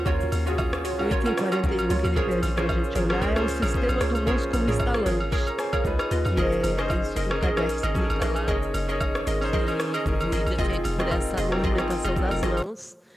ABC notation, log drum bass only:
X:1
M:4/4
L:1/16
Q:"Swing 16ths" 1/4=114
K:Gblyd
V:1 name="Log drum bass" clef=bass
E,,2 E,,4 D,,2 z4 B,,,2 D,, E,, | B,,,2 B,,,4 A,,,2 D,,3 B,,, z B,,, D,,2 | B,,,2 B,,,4 A,,,2 z4 D,, z E,, F,, | G,,,2 G,,,4 G,,,2 B,,,3 A,,, z A,,, B,,,2 |
G,,,2 G,,,4 A,,,2 z4 G,,,2 A,,, B,,, | F,,,2 F,,,4 F,,,2 A,,,3 F,,, z F,,, A,,,2 |]